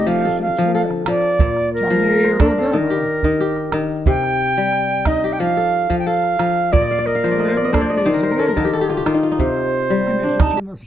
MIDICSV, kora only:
0, 0, Header, 1, 2, 480
1, 0, Start_track
1, 0, Tempo, 667408
1, 1005, Time_signature, 4, 2, 24, 8
1, 7622, End_track
2, 0, Start_track
2, 0, Title_t, "Kora"
2, 0, Program_c, 0, 46
2, 0, Note_on_c, 0, 48, 79
2, 0, Note_on_c, 0, 55, 66
2, 0, Note_on_c, 0, 60, 55
2, 0, Note_on_c, 0, 63, 75
2, 0, Note_on_c, 0, 67, 60
2, 47, Note_on_c, 0, 53, 77
2, 81, Note_off_c, 0, 48, 0
2, 81, Note_off_c, 0, 55, 0
2, 179, Note_on_c, 0, 69, 57
2, 411, Note_off_c, 0, 53, 0
2, 420, Note_on_c, 0, 53, 72
2, 534, Note_off_c, 0, 69, 0
2, 537, Note_on_c, 0, 69, 61
2, 764, Note_off_c, 0, 53, 0
2, 773, Note_on_c, 0, 53, 70
2, 955, Note_off_c, 0, 67, 0
2, 980, Note_off_c, 0, 63, 0
2, 989, Note_off_c, 0, 60, 0
2, 1007, Note_on_c, 0, 46, 77
2, 1041, Note_off_c, 0, 53, 0
2, 1050, Note_off_c, 0, 69, 0
2, 1369, Note_on_c, 0, 53, 68
2, 1613, Note_on_c, 0, 72, 54
2, 1728, Note_on_c, 0, 62, 74
2, 1855, Note_on_c, 0, 77, 58
2, 1967, Note_on_c, 0, 51, 74
2, 2001, Note_off_c, 0, 46, 0
2, 2001, Note_off_c, 0, 53, 0
2, 2010, Note_off_c, 0, 62, 0
2, 2087, Note_on_c, 0, 67, 62
2, 2323, Note_off_c, 0, 51, 0
2, 2332, Note_on_c, 0, 51, 74
2, 2446, Note_off_c, 0, 67, 0
2, 2449, Note_on_c, 0, 67, 61
2, 2467, Note_off_c, 0, 72, 0
2, 2573, Note_off_c, 0, 77, 0
2, 2675, Note_off_c, 0, 51, 0
2, 2684, Note_on_c, 0, 51, 73
2, 2925, Note_on_c, 0, 48, 79
2, 2961, Note_off_c, 0, 51, 0
2, 3290, Note_on_c, 0, 55, 67
2, 3464, Note_off_c, 0, 67, 0
2, 3643, Note_on_c, 0, 63, 74
2, 3768, Note_on_c, 0, 67, 63
2, 3884, Note_on_c, 0, 53, 80
2, 3920, Note_off_c, 0, 48, 0
2, 3920, Note_off_c, 0, 55, 0
2, 4006, Note_on_c, 0, 69, 58
2, 4233, Note_off_c, 0, 53, 0
2, 4242, Note_on_c, 0, 53, 73
2, 4360, Note_off_c, 0, 69, 0
2, 4363, Note_on_c, 0, 69, 64
2, 4590, Note_off_c, 0, 53, 0
2, 4599, Note_on_c, 0, 53, 68
2, 4784, Note_off_c, 0, 67, 0
2, 4810, Note_off_c, 0, 63, 0
2, 4837, Note_on_c, 0, 74, 63
2, 4838, Note_on_c, 0, 46, 75
2, 4879, Note_off_c, 0, 53, 0
2, 4881, Note_off_c, 0, 69, 0
2, 4901, Note_on_c, 0, 75, 60
2, 4969, Note_on_c, 0, 77, 67
2, 5022, Note_off_c, 0, 74, 0
2, 5025, Note_on_c, 0, 74, 68
2, 5068, Note_off_c, 0, 75, 0
2, 5083, Note_on_c, 0, 75, 69
2, 5139, Note_off_c, 0, 77, 0
2, 5142, Note_on_c, 0, 77, 70
2, 5206, Note_on_c, 0, 53, 67
2, 5206, Note_on_c, 0, 72, 61
2, 5258, Note_off_c, 0, 74, 0
2, 5261, Note_on_c, 0, 74, 61
2, 5304, Note_off_c, 0, 75, 0
2, 5319, Note_on_c, 0, 75, 64
2, 5377, Note_off_c, 0, 72, 0
2, 5380, Note_on_c, 0, 72, 60
2, 5441, Note_off_c, 0, 74, 0
2, 5444, Note_on_c, 0, 74, 63
2, 5487, Note_off_c, 0, 75, 0
2, 5499, Note_on_c, 0, 75, 61
2, 5555, Note_off_c, 0, 72, 0
2, 5558, Note_on_c, 0, 62, 73
2, 5558, Note_on_c, 0, 72, 66
2, 5615, Note_off_c, 0, 74, 0
2, 5618, Note_on_c, 0, 74, 65
2, 5661, Note_off_c, 0, 75, 0
2, 5680, Note_on_c, 0, 75, 63
2, 5732, Note_off_c, 0, 74, 0
2, 5735, Note_on_c, 0, 74, 65
2, 5792, Note_off_c, 0, 72, 0
2, 5793, Note_on_c, 0, 51, 80
2, 5794, Note_on_c, 0, 72, 63
2, 5837, Note_off_c, 0, 62, 0
2, 5839, Note_off_c, 0, 46, 0
2, 5839, Note_off_c, 0, 53, 0
2, 5854, Note_on_c, 0, 70, 66
2, 5860, Note_off_c, 0, 77, 0
2, 5917, Note_off_c, 0, 72, 0
2, 5920, Note_on_c, 0, 72, 66
2, 5975, Note_off_c, 0, 70, 0
2, 5978, Note_on_c, 0, 70, 63
2, 6034, Note_on_c, 0, 69, 63
2, 6098, Note_off_c, 0, 70, 0
2, 6101, Note_on_c, 0, 70, 62
2, 6153, Note_off_c, 0, 51, 0
2, 6158, Note_off_c, 0, 69, 0
2, 6161, Note_on_c, 0, 51, 69
2, 6161, Note_on_c, 0, 69, 62
2, 6204, Note_off_c, 0, 74, 0
2, 6219, Note_on_c, 0, 67, 63
2, 6278, Note_off_c, 0, 69, 0
2, 6281, Note_on_c, 0, 69, 65
2, 6324, Note_off_c, 0, 70, 0
2, 6335, Note_off_c, 0, 67, 0
2, 6337, Note_on_c, 0, 67, 68
2, 6397, Note_on_c, 0, 65, 64
2, 6448, Note_off_c, 0, 67, 0
2, 6450, Note_off_c, 0, 75, 0
2, 6451, Note_on_c, 0, 67, 64
2, 6508, Note_off_c, 0, 51, 0
2, 6514, Note_off_c, 0, 65, 0
2, 6516, Note_on_c, 0, 51, 70
2, 6516, Note_on_c, 0, 65, 62
2, 6574, Note_on_c, 0, 63, 65
2, 6635, Note_off_c, 0, 65, 0
2, 6638, Note_on_c, 0, 65, 63
2, 6697, Note_off_c, 0, 63, 0
2, 6699, Note_on_c, 0, 63, 65
2, 6758, Note_on_c, 0, 48, 74
2, 6774, Note_off_c, 0, 72, 0
2, 6799, Note_off_c, 0, 51, 0
2, 7122, Note_on_c, 0, 55, 66
2, 7228, Note_off_c, 0, 69, 0
2, 7359, Note_on_c, 0, 62, 56
2, 7402, Note_off_c, 0, 63, 0
2, 7467, Note_off_c, 0, 67, 0
2, 7479, Note_on_c, 0, 63, 76
2, 7622, Note_off_c, 0, 48, 0
2, 7622, Note_off_c, 0, 55, 0
2, 7622, Note_off_c, 0, 62, 0
2, 7622, Note_off_c, 0, 63, 0
2, 7622, Note_off_c, 0, 65, 0
2, 7622, End_track
0, 0, End_of_file